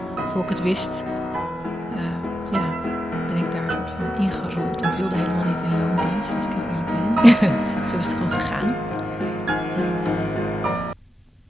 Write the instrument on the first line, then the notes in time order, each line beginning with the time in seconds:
grand piano
Already playing: A#0 A#1 F#3 C#4 E4 C#5 A#5 C#6
0.17 B0 B1 D#5 B5 D#6
0.47 F#3 B3 D#4
0.77 B0 B1
1.06 F#3 B3 D#4
1.34 E1 E2 B4 G#5 B5
1.64 G#3 B3 E4
1.93 E1 E2
2.23 G#3 B3 E4
2.54 E1 E2 E5 B5 E6
2.84 G#3 B3 E4
3.12 E1 E2
3.41 G#3 B3 E4
3.69 D#1 D#2 F#5 D#6 F#6
4.00 A3 B3 F#4
4.28 D#1 D#2
4.57 A3 B3 F#4
4.83 E1 E2 G#5 E6 G#6
5.13 G#3 B3 D#4
5.42 E1 E2
5.70 G#3 B3 D#4
5.98 G1 G2 A#4 G5 A#5
6.28 G3 A#3 D#4
6.57 G1 G2
6.87 G3 A#3 D#4
7.17 G1 G2 D#5 A#5 D#6
7.47 G3 A#3 D#4
7.76 G1 G2
8.04 G3 A#3 D#4
8.31 G#1 G#2 F5 C6 F6
8.61 F3 G#3 F4
8.91 G#1 G#2
9.20 F3 G#3 F4
9.48 G#1 G#2 G#5 F6 G#6
9.77 F3 G#3 F4
10.06 G#1 G#2
10.35 F3 G#3 F4
10.64 A#0 A#1 D5 A#5 D6